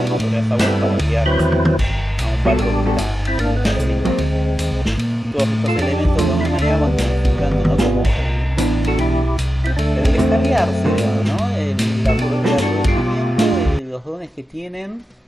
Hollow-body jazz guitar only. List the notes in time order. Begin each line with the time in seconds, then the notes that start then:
2.45 G3 B3 F#4 A4
2.86 G3 B3 F#4 A4
4.05 F#3 A#3 C4
6.18 F3 A3 D4
7.78 G3 B3 F4 G#4
8.57 E3 B3 D4
10.18 D3 A3 C4 F#4
10.85 D3 A3 C4 F#4
12.44 G3 B3 F#4 A4
13.38 A3 D4 F4